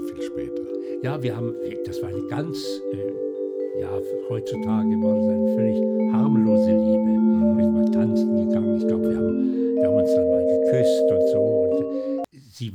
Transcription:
0, 0, Header, 1, 2, 480
1, 0, Start_track
1, 0, Tempo, 488202
1, 2109, Time_signature, 5, 2, 24, 8
1, 3065, Tempo, 476569
1, 12258, End_track
2, 0, Start_track
2, 0, Title_t, "Vibraphone"
2, 0, Program_c, 0, 11
2, 0, Control_c, 0, 64, 127
2, 0, Note_on_c, 0, 62, 57
2, 0, Note_on_c, 0, 65, 46
2, 180, Note_on_c, 0, 71, 57
2, 327, Note_off_c, 0, 65, 0
2, 417, Note_on_c, 0, 65, 37
2, 567, Note_off_c, 0, 71, 0
2, 655, Note_on_c, 0, 67, 40
2, 807, Note_off_c, 0, 65, 0
2, 902, Note_off_c, 0, 67, 0
2, 902, Note_on_c, 0, 65, 44
2, 1138, Note_on_c, 0, 71, 49
2, 1288, Note_off_c, 0, 65, 0
2, 1380, Note_on_c, 0, 65, 44
2, 1524, Note_off_c, 0, 71, 0
2, 1605, Note_on_c, 0, 71, 45
2, 1767, Note_off_c, 0, 65, 0
2, 1860, Note_on_c, 0, 65, 45
2, 2002, Note_off_c, 0, 71, 0
2, 2067, Note_off_c, 0, 62, 0
2, 2103, Note_on_c, 0, 62, 59
2, 2105, Note_off_c, 0, 65, 0
2, 2126, Control_c, 0, 64, 0
2, 2311, Control_c, 0, 64, 127
2, 2349, Note_on_c, 0, 67, 46
2, 2593, Note_on_c, 0, 71, 65
2, 2734, Note_off_c, 0, 67, 0
2, 2829, Note_on_c, 0, 67, 43
2, 2973, Note_off_c, 0, 71, 0
2, 3065, Note_on_c, 0, 69, 41
2, 3209, Note_off_c, 0, 67, 0
2, 3300, Note_on_c, 0, 67, 51
2, 3304, Note_off_c, 0, 69, 0
2, 3550, Note_on_c, 0, 71, 60
2, 3686, Note_off_c, 0, 67, 0
2, 3775, Note_on_c, 0, 67, 51
2, 3934, Note_off_c, 0, 71, 0
2, 4015, Note_on_c, 0, 71, 49
2, 4167, Note_off_c, 0, 67, 0
2, 4248, Note_on_c, 0, 67, 46
2, 4405, Note_off_c, 0, 71, 0
2, 4463, Note_off_c, 0, 62, 0
2, 4496, Note_off_c, 0, 67, 0
2, 4502, Note_on_c, 0, 57, 65
2, 4524, Control_c, 0, 64, 0
2, 4665, Control_c, 0, 64, 127
2, 4734, Note_on_c, 0, 67, 46
2, 4981, Note_on_c, 0, 72, 70
2, 5130, Note_off_c, 0, 67, 0
2, 5234, Note_on_c, 0, 67, 46
2, 5373, Note_off_c, 0, 72, 0
2, 5477, Note_on_c, 0, 69, 46
2, 5616, Note_off_c, 0, 67, 0
2, 5714, Note_off_c, 0, 69, 0
2, 5720, Note_on_c, 0, 67, 51
2, 5909, Note_off_c, 0, 57, 0
2, 5956, Note_off_c, 0, 67, 0
2, 5967, Note_on_c, 0, 57, 67
2, 5968, Control_c, 0, 64, 0
2, 6158, Control_c, 0, 64, 127
2, 6188, Note_on_c, 0, 64, 56
2, 6440, Note_on_c, 0, 72, 81
2, 6576, Note_off_c, 0, 64, 0
2, 6668, Note_on_c, 0, 64, 51
2, 6821, Note_off_c, 0, 72, 0
2, 6893, Note_off_c, 0, 57, 0
2, 6911, Note_off_c, 0, 64, 0
2, 6920, Note_on_c, 0, 57, 74
2, 6931, Control_c, 0, 64, 0
2, 7082, Control_c, 0, 64, 127
2, 7150, Note_on_c, 0, 65, 56
2, 7390, Note_on_c, 0, 74, 74
2, 7533, Note_off_c, 0, 65, 0
2, 7622, Note_on_c, 0, 65, 57
2, 7771, Note_off_c, 0, 74, 0
2, 7857, Note_on_c, 0, 67, 51
2, 8004, Note_off_c, 0, 65, 0
2, 8090, Note_on_c, 0, 65, 59
2, 8098, Note_off_c, 0, 67, 0
2, 8328, Note_on_c, 0, 74, 57
2, 8475, Note_off_c, 0, 65, 0
2, 8568, Note_on_c, 0, 65, 64
2, 8714, Note_off_c, 0, 74, 0
2, 8794, Note_on_c, 0, 69, 58
2, 8955, Note_off_c, 0, 65, 0
2, 9041, Note_on_c, 0, 65, 59
2, 9192, Note_off_c, 0, 69, 0
2, 9263, Note_off_c, 0, 57, 0
2, 9279, Note_on_c, 0, 60, 75
2, 9293, Note_off_c, 0, 65, 0
2, 9317, Control_c, 0, 64, 0
2, 9454, Control_c, 0, 64, 127
2, 9526, Note_on_c, 0, 70, 55
2, 9764, Note_on_c, 0, 75, 77
2, 9923, Note_off_c, 0, 70, 0
2, 10021, Note_on_c, 0, 70, 52
2, 10162, Note_off_c, 0, 75, 0
2, 10267, Note_on_c, 0, 72, 49
2, 10413, Note_off_c, 0, 70, 0
2, 10502, Note_on_c, 0, 70, 58
2, 10512, Note_off_c, 0, 72, 0
2, 10743, Note_on_c, 0, 75, 61
2, 10894, Note_off_c, 0, 70, 0
2, 10996, Note_on_c, 0, 70, 57
2, 11132, Note_off_c, 0, 75, 0
2, 11235, Note_on_c, 0, 67, 51
2, 11378, Note_off_c, 0, 70, 0
2, 11477, Note_on_c, 0, 70, 51
2, 11616, Note_off_c, 0, 67, 0
2, 11660, Note_off_c, 0, 60, 0
2, 11713, Note_off_c, 0, 70, 0
2, 11726, Note_on_c, 0, 61, 75
2, 11729, Control_c, 0, 64, 0
2, 11913, Control_c, 0, 64, 127
2, 11943, Note_on_c, 0, 72, 50
2, 12196, Note_on_c, 0, 77, 64
2, 12258, Note_off_c, 0, 61, 0
2, 12258, Note_off_c, 0, 72, 0
2, 12258, Note_off_c, 0, 77, 0
2, 12258, End_track
0, 0, End_of_file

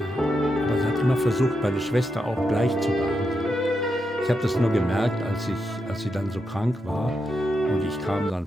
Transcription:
0, 0, Header, 1, 3, 480
1, 0, Start_track
1, 0, Tempo, 754717
1, 116, Time_signature, 6, 3, 24, 8
1, 595, Tempo, 724638
1, 2995, Tempo, 775194
1, 5311, End_track
2, 0, Start_track
2, 0, Title_t, "Viola"
2, 0, Program_c, 0, 41
2, 0, Note_on_c, 0, 67, 52
2, 119, Note_on_c, 0, 69, 50
2, 129, Note_off_c, 0, 67, 0
2, 357, Note_on_c, 0, 67, 54
2, 366, Note_off_c, 0, 69, 0
2, 600, Note_on_c, 0, 66, 52
2, 610, Note_off_c, 0, 67, 0
2, 834, Note_on_c, 0, 64, 52
2, 844, Note_off_c, 0, 66, 0
2, 1073, Note_on_c, 0, 62, 49
2, 1083, Note_off_c, 0, 64, 0
2, 1548, Note_off_c, 0, 62, 0
2, 1788, Note_on_c, 0, 67, 61
2, 2018, Note_on_c, 0, 64, 56
2, 2028, Note_off_c, 0, 67, 0
2, 2263, Note_on_c, 0, 71, 64
2, 2273, Note_off_c, 0, 64, 0
2, 2507, Note_on_c, 0, 70, 51
2, 2517, Note_off_c, 0, 71, 0
2, 2743, Note_on_c, 0, 66, 47
2, 2753, Note_off_c, 0, 70, 0
2, 2997, Note_on_c, 0, 64, 40
2, 3006, Note_off_c, 0, 66, 0
2, 4204, Note_off_c, 0, 64, 0
2, 4678, Note_on_c, 0, 66, 51
2, 4921, Note_on_c, 0, 62, 43
2, 4930, Note_off_c, 0, 66, 0
2, 5152, Note_on_c, 0, 69, 49
2, 5161, Note_off_c, 0, 62, 0
2, 5311, Note_off_c, 0, 69, 0
2, 5311, End_track
3, 0, Start_track
3, 0, Title_t, "Grand piano"
3, 0, Program_c, 1, 0
3, 0, Control_c, 1, 64, 127
3, 0, Note_on_c, 1, 38, 33
3, 0, Note_on_c, 1, 57, 25
3, 0, Note_on_c, 1, 62, 28
3, 0, Note_on_c, 1, 66, 27
3, 86, Note_off_c, 1, 62, 0
3, 86, Note_off_c, 1, 66, 0
3, 87, Note_off_c, 1, 38, 0
3, 87, Note_off_c, 1, 57, 0
3, 112, Note_on_c, 1, 38, 38
3, 112, Note_on_c, 1, 67, 30
3, 113, Note_on_c, 1, 59, 28
3, 113, Note_on_c, 1, 62, 32
3, 127, Control_c, 1, 64, 0
3, 251, Control_c, 1, 64, 127
3, 1516, Note_off_c, 1, 38, 0
3, 1516, Note_off_c, 1, 67, 0
3, 1517, Note_off_c, 1, 59, 0
3, 1517, Note_off_c, 1, 62, 0
3, 1544, Note_on_c, 1, 43, 40
3, 1544, Note_on_c, 1, 58, 37
3, 1544, Note_on_c, 1, 62, 38
3, 1545, Note_on_c, 1, 64, 37
3, 1556, Control_c, 1, 64, 0
3, 1654, Control_c, 1, 64, 127
3, 2967, Note_off_c, 1, 43, 0
3, 2967, Note_off_c, 1, 58, 0
3, 2967, Note_off_c, 1, 62, 0
3, 2967, Note_off_c, 1, 64, 0
3, 2982, Note_on_c, 1, 57, 29
3, 2983, Note_on_c, 1, 64, 30
3, 2984, Note_on_c, 1, 61, 30
3, 2985, Note_on_c, 1, 45, 38
3, 3005, Control_c, 1, 64, 0
3, 3111, Control_c, 1, 64, 127
3, 4412, Note_off_c, 1, 57, 0
3, 4412, Note_off_c, 1, 64, 0
3, 4413, Note_off_c, 1, 45, 0
3, 4413, Note_off_c, 1, 61, 0
3, 4435, Note_on_c, 1, 38, 35
3, 4437, Note_on_c, 1, 57, 32
3, 4437, Note_on_c, 1, 62, 29
3, 4454, Control_c, 1, 64, 0
3, 4541, Control_c, 1, 64, 127
3, 5311, Note_off_c, 1, 38, 0
3, 5311, Note_off_c, 1, 57, 0
3, 5311, Note_off_c, 1, 62, 0
3, 5311, End_track
0, 0, End_of_file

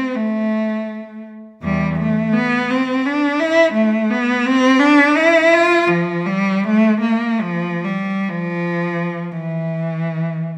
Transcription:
0, 0, Header, 1, 2, 480
1, 0, Start_track
1, 0, Tempo, 724638
1, 1079, Time_signature, 3, 2, 24, 8
1, 2029, Tempo, 696056
1, 3469, Tempo, 739827
1, 4429, Tempo, 778210
1, 4909, Tempo, 895522
1, 5389, Tempo, 1005025
1, 6473, End_track
2, 0, Start_track
2, 0, Title_t, "Cello"
2, 0, Program_c, 0, 42
2, 0, Note_on_c, 0, 60, 90
2, 98, Note_on_c, 0, 57, 91
2, 102, Note_off_c, 0, 60, 0
2, 833, Note_off_c, 0, 57, 0
2, 1075, Note_on_c, 0, 40, 77
2, 1080, Note_on_c, 0, 55, 88
2, 1295, Note_off_c, 0, 40, 0
2, 1298, Note_off_c, 0, 55, 0
2, 1323, Note_on_c, 0, 57, 91
2, 1542, Note_on_c, 0, 59, 107
2, 1553, Note_off_c, 0, 57, 0
2, 1786, Note_on_c, 0, 60, 96
2, 1788, Note_off_c, 0, 59, 0
2, 2022, Note_on_c, 0, 62, 97
2, 2027, Note_off_c, 0, 60, 0
2, 2255, Note_on_c, 0, 64, 106
2, 2268, Note_off_c, 0, 62, 0
2, 2490, Note_on_c, 0, 57, 91
2, 2504, Note_off_c, 0, 64, 0
2, 2733, Note_off_c, 0, 57, 0
2, 2743, Note_on_c, 0, 59, 102
2, 2978, Note_off_c, 0, 59, 0
2, 2988, Note_on_c, 0, 60, 121
2, 3218, Note_on_c, 0, 62, 117
2, 3224, Note_off_c, 0, 60, 0
2, 3468, Note_off_c, 0, 62, 0
2, 3475, Note_on_c, 0, 64, 110
2, 3708, Note_off_c, 0, 64, 0
2, 3715, Note_on_c, 0, 65, 112
2, 3933, Note_on_c, 0, 53, 99
2, 3948, Note_off_c, 0, 65, 0
2, 4179, Note_off_c, 0, 53, 0
2, 4189, Note_on_c, 0, 55, 103
2, 4431, Note_off_c, 0, 55, 0
2, 4433, Note_on_c, 0, 57, 107
2, 4662, Note_on_c, 0, 58, 92
2, 4666, Note_off_c, 0, 57, 0
2, 4903, Note_off_c, 0, 58, 0
2, 4907, Note_on_c, 0, 53, 93
2, 5136, Note_off_c, 0, 53, 0
2, 5139, Note_on_c, 0, 55, 84
2, 5381, Note_on_c, 0, 53, 100
2, 5390, Note_off_c, 0, 55, 0
2, 5863, Note_off_c, 0, 53, 0
2, 5871, Note_on_c, 0, 52, 78
2, 6473, Note_off_c, 0, 52, 0
2, 6473, End_track
0, 0, End_of_file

